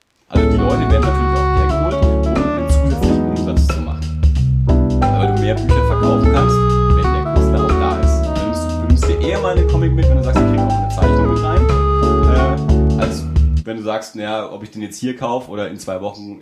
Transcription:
0.34 upright bass A1, grand piano G#3 B3 C#4 E4, tenor saxophone A4, kick, closed hi-hat
0.58 tenor saxophone F#4
0.70 closed hi-hat
0.90 tenor saxophone G#4, kick, closed hi-hat
1.02 upright bass C#2, tenor saxophone F#4, cross-stick, closed hi-hat
1.36 closed hi-hat
1.57 kick, closed hi-hat
1.69 upright bass D2, tenor saxophone E4, closed hi-hat
1.91 tenor saxophone C#4, closed hi-hat
2.00 grand piano F#3 A3 C#4 E4, kick, closed hi-hat
2.23 tenor saxophone E4, closed hi-hat
2.35 upright bass D#2, tenor saxophone D4, cross-stick, closed hi-hat
2.58 tenor saxophone C#4
2.69 kick, closed hi-hat
2.90 tenor saxophone B3, closed hi-hat
3.01 upright bass E2, grand piano F#3 G#3 B3 D4, closed hi-hat
3.10 grand piano D#4
3.36 closed hi-hat
3.57 kick, closed hi-hat
3.68 upright bass D#2, cross-stick, closed hi-hat
4.02 closed hi-hat
4.23 kick, closed hi-hat
4.35 upright bass C2, closed hi-hat
4.67 grand piano G3 B3 D4 E4, kick, closed hi-hat
4.90 closed hi-hat
5.01 upright bass G#1, grand piano B4 G5, cross-stick, closed hi-hat
5.22 grand piano G4 F#5
5.35 grand piano F#4, closed hi-hat
5.56 grand piano E4, closed hi-hat
5.69 upright bass A1, tenor saxophone B4, kick, closed hi-hat
5.92 tenor saxophone G#4
6.01 grand piano G#3 B3 C#4 E4, closed hi-hat
6.23 tenor saxophone A4, kick, closed hi-hat
6.36 upright bass B1, tenor saxophone G#4, cross-stick, closed hi-hat
6.69 closed hi-hat
6.90 kick, closed hi-hat
7.02 upright bass D2, tenor saxophone F#4, closed hi-hat
7.25 tenor saxophone E4
7.35 grand piano F#3 A3 C#4 E4, kick, closed hi-hat
7.57 tenor saxophone G#4, closed hi-hat
7.69 upright bass D#2, tenor saxophone F#4, cross-stick, closed hi-hat
7.90 tenor saxophone E4, closed hi-hat
8.02 kick, closed hi-hat
8.17 tenor saxophone E4
8.23 tenor saxophone D#4, closed hi-hat
8.35 upright bass E2, closed hi-hat
8.69 closed hi-hat
8.90 kick, closed hi-hat
9.02 upright bass D#2, grand piano G#4, cross-stick, closed hi-hat
9.23 grand piano B4, closed hi-hat
9.35 grand piano A#4, closed hi-hat
9.57 grand piano G#4, kick, closed hi-hat
9.69 upright bass C2, closed hi-hat
10.02 grand piano C5, kick, closed hi-hat
10.23 closed hi-hat
10.35 upright bass G#1, grand piano G3 B3 D4 E4 E5, cross-stick, closed hi-hat
10.57 grand piano G5, closed hi-hat
10.69 grand piano G5, closed hi-hat
10.90 closed hi-hat
11.01 upright bass A1, grand piano G#3 B3 C#4 E4, tenor saxophone B4, kick, closed hi-hat
11.25 tenor saxophone G#4
11.36 closed hi-hat
11.56 tenor saxophone A4, kick, closed hi-hat
11.68 upright bass C#2, tenor saxophone G#4, cross-stick, closed hi-hat
12.01 grand piano A3 C#4 E4 F#4, closed hi-hat
12.23 kick, closed hi-hat
12.35 upright bass D2, tenor saxophone F#4, closed hi-hat
12.57 closed hi-hat
12.68 grand piano A3 C#4 E4 F#4, kick, closed hi-hat
12.90 closed hi-hat
13.01 upright bass D#2, cross-stick, closed hi-hat
13.36 kick, closed hi-hat
13.56 closed hi-hat

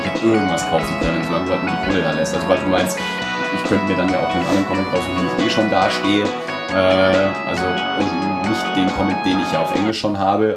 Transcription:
Already playing: clean electric guitar C#3 E3 G#3 C#4
0.04 fingered electric bass F#2, overdriven electric guitar E5
0.14 clean electric guitar C#3 E3 G#3 C#4, snare, closed hi-hat
0.26 fingered electric bass G#1
0.35 clean electric guitar G#3 C#4, overdriven electric guitar F#5, closed hi-hat
0.39 clean electric guitar E3
0.48 closed hi-hat
0.58 fingered electric bass B1, clean electric guitar C#3 E3 G#3 C#4, kick, closed hi-hat
0.79 fingered electric bass C#2, clean electric guitar C#3 G#3 C#4, overdriven electric guitar E5, closed hi-hat
0.83 clean electric guitar E3
0.91 closed hi-hat
1.01 clean electric guitar C#3 E3 G#3 C#4, snare, closed hi-hat
1.13 fingered electric bass B1
1.21 fingered electric bass F#2, clean electric guitar A3 C#4, overdriven electric guitar E5, kick, closed hi-hat
1.25 clean electric guitar F#2 C#3 E3
1.45 clean electric guitar F#2 C#3 E3 A3 C#4, closed hi-hat
1.67 fingered electric bass F#2, clean electric guitar C#3 E3 A3 C#4, overdriven electric guitar F#5, closed hi-hat
1.83 overdriven electric guitar B4
1.89 fingered electric bass C#2, clean electric guitar C#3 E3 A3 C#4, overdriven electric guitar C#5, snare, closed hi-hat
2.10 clean electric guitar E3 A3 C#4, closed hi-hat
2.22 fingered electric bass F#2
2.32 clean electric guitar F#2 C#3 E3 A3 C#4, kick, closed hi-hat
2.44 fingered electric bass C#2
2.54 clean electric guitar C#3 E3 A3 C#4, closed hi-hat
2.76 clean electric guitar C#3 E3 A3 C#4, fingered electric bass F#3, snare, closed hi-hat
2.98 fingered electric bass F#2, overdriven electric guitar B4, kick, closed hi-hat
3.19 fingered electric bass B1, clean electric guitar B2 E3 B3 E4, overdriven electric guitar B4, kick, crash
3.24 clean electric guitar F#4
3.41 clean electric guitar E3 B3 E4 F#4, closed hi-hat
3.53 fingered electric bass B1
3.63 clean electric guitar E3 B3 E4 F#4, overdriven electric guitar E5, snare, closed hi-hat
3.74 fingered electric bass F#2
3.87 closed hi-hat
3.96 fingered electric bass F#2
4.08 fingered electric bass G#1, clean electric guitar B2 E3 B3 E4 F#4, overdriven electric guitar F#5, kick, closed hi-hat
4.29 fingered electric bass B1, clean electric guitar E3 E4 F#4, closed hi-hat
4.33 clean electric guitar B3
4.42 overdriven electric guitar E5
4.51 fingered electric bass G#2, clean electric guitar E3 B3 E4 F#4, snare, closed hi-hat
4.73 clean electric guitar B3 E4 F#4, overdriven electric guitar D5, closed hi-hat
4.83 fingered electric bass G#1
4.95 fingered electric bass B1, clean electric guitar B2 E3 B3 E4 F#4, overdriven electric guitar C#5, kick, closed hi-hat
5.17 clean electric guitar E3 B3 E4 F#4, closed hi-hat
5.27 fingered electric bass B1
5.38 clean electric guitar E3 B3 E4 F#4, overdriven electric guitar B4, snare, closed hi-hat
5.49 fingered electric bass B1
5.60 closed hi-hat
5.71 fingered electric bass F#2
5.81 fingered electric bass B1, clean electric guitar B2 E3 B3 E4 F#4, kick, closed hi-hat
5.93 snare
6.04 clean electric guitar E3 B3 E4 F#4, closed hi-hat
6.25 fingered electric bass B2, clean electric guitar E3 B3 E4, snare, closed hi-hat
6.29 clean electric guitar F#4
6.47 fingered electric bass G#1, clean electric guitar E4 F#4, overdriven electric guitar C#5, closed hi-hat
6.51 clean electric guitar B3
6.68 fingered electric bass F#1, clean electric guitar F#2 C#3 F#3 A3 C#4 G#4, overdriven electric guitar C#5, kick, closed hi-hat
6.91 clean electric guitar A3 C#4 G#4, overdriven electric guitar D5, closed hi-hat
6.95 clean electric guitar F#3
7.03 fingered electric bass F#1
7.13 clean electric guitar F#3 A3 C#4 G#4, overdriven electric guitar E5, snare, closed hi-hat
7.24 fingered electric bass C#2
7.35 closed hi-hat
7.46 fingered electric bass C#2
7.56 fingered electric bass E1, clean electric guitar F#2 C#3 F#3 A3 C#4 G#4, overdriven electric guitar F#5, kick, closed hi-hat
7.77 fingered electric bass F#1, clean electric guitar F#3 A3 C#4 G#4, closed hi-hat
7.99 fingered electric bass E2, clean electric guitar F#3 A3 C#4 G#4, overdriven electric guitar G#5, snare, closed hi-hat
8.22 clean electric guitar F#3 A3 C#4 G#4, closed hi-hat
8.33 fingered electric bass E1
8.43 fingered electric bass F#1, clean electric guitar F#2 C#3 F#3 A3 C#4 G#4, overdriven electric guitar F#5, kick, closed hi-hat
8.64 clean electric guitar F#3 A3 C#4 G#4, closed hi-hat
8.77 fingered electric bass F#1
8.87 clean electric guitar F#3 A3 C#4 G#4, overdriven electric guitar F#5, snare, closed hi-hat
8.99 fingered electric bass F#1
9.09 overdriven electric guitar G#5, closed hi-hat
9.21 fingered electric bass C#2
9.31 fingered electric bass F#1, clean electric guitar F#2 C#3 F#3 A3 C#4 G#4, kick, closed hi-hat
9.41 snare
9.52 clean electric guitar F#3 A3 C#4 G#4, closed hi-hat
9.74 fingered electric bass F#2, clean electric guitar F#3 A3 C#4 G#4, snare, closed hi-hat

